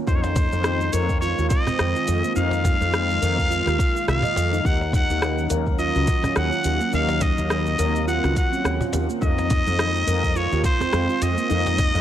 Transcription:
0.07 F2 D#3 G#3 C4 D#4 F4 C5, kick, shaker
0.16 C#5
0.22 C5, cajon slap, shaker
0.36 D#4, cajon bass, kick, closed hi-hat, shaker
0.52 F2, shaker
0.64 D#4, cross-stick, shaker
0.81 shaker
0.93 F2 A#4 C#5, closed hi-hat, shaker
1.09 kick, shaker
1.21 F4 C#5, shaker
1.38 D#2 F4, shaker
1.49 D#5, kick, cajon bass, closed hi-hat, shaker
1.67 C4, cajon bass, cross-stick, cajon slap, shaker
1.79 F2, cross-stick, shaker
1.95 F4, shaker
2.07 F2, closed hi-hat, shaker
2.24 A#3, shaker
2.36 F2 A#3 D#4 F5, shaker
2.51 cajon slap, shaker
2.65 D#4, cajon bass, kick, closed hi-hat, shaker
2.81 F2, shaker
2.94 D#4, cross-stick, shaker
3.10 cajon slap, shaker
3.22 F2 A#4, closed hi-hat, shaker
3.38 kick, shaker
3.50 F4, shaker
3.66 D#2 F4, cross-stick, cajon slap, shaker
3.79 kick, cajon slap, closed hi-hat, shaker
3.95 F4, shaker
4.08 C2 F5, cross-stick, shaker
4.23 D#5, cajon bass, shaker
4.36 F2, cajon slap, closed hi-hat, shaker
4.53 D#4, shaker
4.65 D#2 F#3 C#4 D#4 F#5, kick, shaker
4.81 cajon slap, shaker
4.93 D#4 F#5, cajon bass, kick, closed hi-hat, shaker
5.09 D#2, shaker
5.22 D#4, cross-stick, shaker
5.38 shaker
5.50 D#2 A#4, closed hi-hat, shaker
5.66 kick, shaker
5.79 F4 D#5, shaker
5.95 C#2 F#4, shaker
6.07 kick, cajon bass, closed hi-hat, shaker
6.22 C#4, cajon bass, cross-stick, cajon slap, shaker
6.36 D#2 F#5, cross-stick, shaker
6.52 F4, shaker
6.64 D#2, closed hi-hat, shaker
6.81 A#3, shaker
6.93 D#2 C4 D#4 F5, shaker
7.09 cajon slap, shaker
7.21 D#4 D#5, cajon bass, kick, closed hi-hat, shaker
7.38 D#2, shaker
7.50 D#4, cross-stick, shaker
7.66 cajon slap, shaker
7.79 D#2 A#4, closed hi-hat, shaker
7.96 shaker
8.07 F4 F#5, shaker
8.24 C#2 F#4, cross-stick, cajon slap, shaker
8.36 F#5, kick, cajon slap, closed hi-hat, shaker
8.52 C#4, shaker
8.64 D#2, cross-stick, shaker
8.80 F4, cajon bass, shaker
8.93 D#2, cajon slap, closed hi-hat, shaker
9.10 A#3, shaker
9.21 F2 G#3 D#4 F4 D#5, kick, shaker
9.38 cajon slap, shaker
9.50 D#4, kick, cajon bass, closed hi-hat, shaker
9.67 F2, shaker
9.79 D#4, cross-stick, shaker
9.95 shaker
10.07 F2 A#4, closed hi-hat, shaker
10.24 kick, shaker
10.36 F4 C#5, shaker
10.52 D#2 F4, shaker
10.64 C5, cajon bass, kick, closed hi-hat, shaker
10.81 C4, cajon bass, cross-stick, cajon slap, shaker
10.93 F2, cross-stick, shaker
11.09 F4, shaker
11.22 F2 D#5, closed hi-hat, shaker
11.38 A#3, shaker
11.50 F2 D#4, shaker
11.67 cajon slap, shaker
11.79 D#4, kick, cajon bass, closed hi-hat, shaker
11.95 F2, shaker

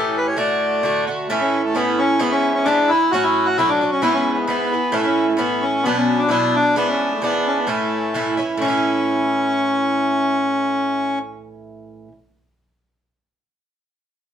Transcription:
Already playing: A2 E3 C#4 G4 A4
0.17 B4
0.27 C#5
0.37 A2 D3 A3 F#4 D5
0.83 A2 D3 A3 F#4
1.07 D3 A3 F#4
1.28 A2 E3 A3 C#4 E4
1.41 C#4
1.65 A3
1.75 A2 E3 B3 C#4 E4
1.98 C#4
2.19 G#2 E3 B3 E4
2.32 C#4
2.55 C#4
2.64 G#2 E3 B3 D4 E4
2.89 B3 E4
2.94 E3
3.11 A2 F#3 C#4 F#4
3.24 E4
3.45 F#4
3.58 A2 F#3 C#4 E4 F#4
3.69 D4
3.81 F#3 C#4 F#4
3.92 C#4
4.02 G#2 E3 B3 E4
4.14 C#4
4.34 B3 C#4
4.47 G#2 E3 B3 E4
4.72 E3 B3 E4
4.92 A2 E3 A3 C#4 E4
5.05 C#4
5.28 A3
5.37 A2 E3 B3 C#4 E4
5.61 C#4
5.83 B2 F#3 B3
5.87 D4
5.97 C#4
6.19 D4
6.29 B2 F#3 B3 D4 E4
6.55 D4
6.76 G#2 E3 B3 D4
6.90 C#4
7.12 A3
7.22 G#2 E3 B3 D4
7.47 C#4
7.58 B3
7.67 A2 E3 A3 C#4 E4
8.14 A2 E3 C#4 E4
8.37 E3 C#4 E4
8.57 A2 C#4
8.62 E3 C#4
8.68 E4

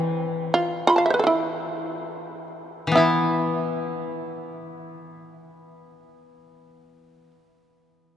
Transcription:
Already playing: E3 E4
0.54 F4
0.87 F4 B5 C6
0.96 F5 A5
1.06 E5
1.10 B4 C5
1.19 A4
1.24 E4 F4
2.87 E3
2.92 B3 E4
2.97 E4

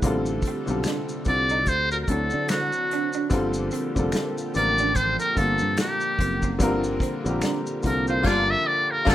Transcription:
0.02 A1 C3 D3 G3 A3 A#3 C4 F4 G4, kick, closed hi-hat, maracas
0.06 A4
0.26 maracas
0.42 kick, closed hi-hat, maracas
0.48 C4
0.66 B1 D3 G3 C4 F4, maracas
0.70 A4
0.84 D4, finger snap, snare, closed hi-hat, maracas
1.09 maracas
1.25 C2 D3 G3 C4 F4 D5, muted clean electric guitar stroke, kick, closed hi-hat, maracas
1.29 A4
1.49 D#4, maracas
1.66 D2 D3 C4 F#4 C5, kick, closed hi-hat, maracas
1.91 A#4, maracas
2.03 A#4
2.07 D2 F#3 C4 D4 E4 A4, kick, closed hi-hat, maracas
2.11 A4
2.30 D3, maracas
2.48 F#4, finger snap, snare, closed hi-hat, maracas
2.53 muted clean electric guitar stroke
2.72 maracas
2.91 D4, closed hi-hat
3.13 D4, maracas
3.30 G1 D3 F3 G3 A#3 C4 F4 G4, kick, closed hi-hat, maracas
3.34 A4
3.54 maracas
3.71 C4, closed hi-hat, maracas
3.95 F1 D3 G3 C4 F4 A4, kick, maracas
4.12 finger snap, muted clean electric guitar stroke, snare, closed hi-hat, maracas
4.38 maracas
4.54 A1 D3 G3 A#3 C4 F4 D5, closed hi-hat, maracas
4.58 A#4
4.78 D4, maracas
4.95 C5, kick, closed hi-hat, maracas
5.20 A#4, maracas
5.35 G1 D3 G3 A#3 C4 F4 A4, kick, closed hi-hat, maracas
5.40 A#3
5.58 G2, maracas
5.77 G4, finger snap, snare, closed hi-hat, maracas
5.81 muted clean electric guitar stroke
6.01 maracas
6.19 F#1 C4, kick, closed hi-hat
6.42 C4, kick, maracas
6.59 G1 D3 G3 A#3 C4 F4, kick, closed hi-hat, maracas
6.63 A#4
6.84 maracas
7.00 C4, kick, closed hi-hat, maracas
7.25 A#1 D3 G3 C4 F4, maracas
7.29 G4
7.42 D4, finger snap, snare, closed hi-hat, maracas
7.67 maracas
7.82 C2 D3 G3 C4 F4 A#4, muted clean electric guitar stroke, kick, closed hi-hat, maracas
7.87 A4
8.07 F4 C5, maracas
8.23 G1 D3 G3 A#3 D4 F4, kick, snare, crash
8.27 D5
8.51 E5
8.67 D5
8.91 A#4
9.05 G1 D3 G3 A#3 D4 F4, kick, snare, crash
9.09 A4

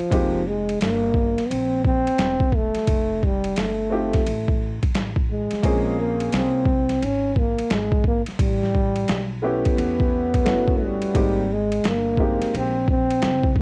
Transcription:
Already playing: F3
0.10 F1 G#3 A#3 C4 D#4 G4, kick, ride
0.48 G#3
0.69 ride
0.81 G1 A#3, snare, hi-hat pedal, ride
1.14 kick
1.38 snare, ride
1.46 B3 C4
1.50 A#1, ride
1.85 C4, kick
2.07 muted upright bass stroke, ride
2.18 E1, snare, hi-hat pedal, ride
2.40 kick
2.52 A3, kick
2.75 muted upright bass stroke, snare, ride
2.87 F1, kick, ride
3.23 G3, kick
3.44 ride
3.56 G1 A3, snare, hi-hat pedal, ride
3.90 A3 C4 D#4 F4 G4
4.13 muted upright bass stroke, kick, snare, ride
4.26 A1, ride
4.48 kick
4.83 muted upright bass stroke, kick, ride
4.94 A1, snare, hi-hat pedal, ride
5.16 kick
5.31 G#3
5.51 muted upright bass stroke, snare, ride
5.62 A#1 A#3 C4 C#4 F4 G#4, kick, ride
6.00 A#3
6.20 ride
6.32 C2 C4, snare, hi-hat pedal, ride
6.65 kick
6.89 snare, ride
7.02 G#1 C#4, ride
7.36 A#3, kick
7.58 muted upright bass stroke, ride
7.70 G#1 G#3, snare, hi-hat pedal, ride
7.92 kick
8.04 A#3, kick
8.26 muted upright bass stroke, snare, ride
8.39 A1 G3, kick, ride
8.63 snare
8.75 kick
8.96 ride
9.08 B1, snare, hi-hat pedal, ride
9.42 A3 B3 C#4 E4 G4
9.65 B3, muted upright bass stroke, kick, ride
9.77 E2, ride
10.00 kick
10.34 kick, ride
10.45 G1 A3 B3 C#4 E4 F#4, snare, hi-hat pedal, ride
10.68 kick
10.84 G3
11.02 muted upright bass stroke, ride
11.14 G#1 G#3 A#3 C4 D#4 G4, kick, ride
11.53 G#3
11.72 ride
11.84 G1, snare, hi-hat pedal, ride
11.88 A#3
12.17 G#3 A#3 C4 D#4 G4, kick
12.41 muted upright bass stroke, snare, ride
12.54 A#1 C4, ride
12.88 C4, kick
13.10 ride
13.22 F#1, snare, hi-hat pedal, ride
13.44 kick
13.56 kick

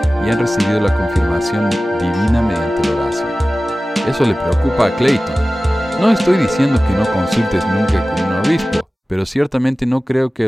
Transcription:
Already playing: D4 G5
0.03 F3 F4 A#4 F5, kick, closed hi-hat
0.31 D4, closed hi-hat
0.59 A#3, snare, closed hi-hat
0.87 D4, kick, closed hi-hat
1.16 A#3, kick, closed hi-hat
1.44 D4, closed hi-hat
1.71 A#3, snare, closed hi-hat
1.99 C4, closed hi-hat
2.14 D4
2.28 F3 F4 E5, kick, closed hi-hat
2.56 D4, closed hi-hat
2.84 A#3, snare, closed hi-hat
3.12 D4, closed hi-hat
3.40 A#3, kick, closed hi-hat
3.68 D4, closed hi-hat
3.96 A#3, snare, closed hi-hat
4.24 D4, closed hi-hat
4.52 E3 C4 A4 E5 F5, kick, closed hi-hat
4.80 A3, closed hi-hat
5.08 E3, snare, closed hi-hat
5.36 A3, kick, closed hi-hat
5.64 E3, kick, closed hi-hat
5.92 A3, closed hi-hat
6.20 E3, snare, closed hi-hat
6.48 A3, closed hi-hat
6.76 E3 C4 G5, kick, closed hi-hat
7.04 A3, closed hi-hat
7.32 E3, snare, closed hi-hat
7.61 A3, closed hi-hat
7.88 E3, kick, snare, closed hi-hat
8.17 A3, snare, closed hi-hat
8.44 E3, snare, closed hi-hat
8.59 snare
8.73 A3, snare, closed hi-hat

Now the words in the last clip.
y han recibido la confirmación divina mediante la oración. Eso le preocupa a Clayton. No estoy diciendo que no consultes nunca con un obispo, pero ciertamente no creo que